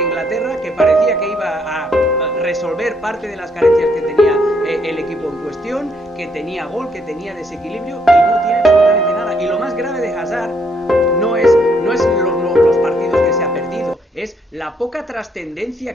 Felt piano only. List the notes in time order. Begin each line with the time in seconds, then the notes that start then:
Already playing: C5
0.80 D#5
1.92 C5
3.62 A#4
4.18 G#4
8.07 F5
8.65 D#5
10.90 C5
11.44 A#4
12.00 C5
12.55 A#4
13.13 C5